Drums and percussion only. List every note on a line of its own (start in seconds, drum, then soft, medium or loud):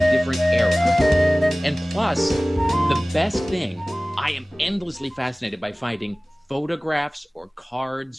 0.33 hi-hat pedal soft
0.33 ride medium
0.58 ride soft
0.71 hi-hat pedal medium
0.71 ride medium
0.85 snare soft
0.98 snare soft
0.98 ride soft
1.12 ride medium
1.51 hi-hat pedal soft
1.51 ride medium
1.77 ride soft
1.91 ride medium
2.30 snare soft
2.30 ride medium
2.56 kick soft
2.69 hi-hat pedal medium
2.69 ride medium
2.95 ride medium
3.09 hi-hat pedal soft
3.34 snare soft
3.34 ride soft
3.48 ride medium
3.87 hi-hat pedal medium
3.87 ride medium
4.13 ride soft
4.27 hi-hat pedal soft
4.27 ride medium
4.66 ride soft
4.93 snare soft
5.06 hi-hat pedal soft
5.06 ride medium
5.32 ride soft
5.45 snare soft
5.45 hi-hat pedal soft
5.45 ride medium
5.70 kick soft
5.70 ride soft
5.84 ride medium
6.24 snare soft
6.24 hi-hat pedal soft
6.24 ride medium
6.49 kick soft
6.49 ride soft
6.64 mid tom soft
6.76 mid tom soft
6.89 floor tom medium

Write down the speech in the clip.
different era. And plus, the best thing, I am endlessly fascinated by finding photographs or cards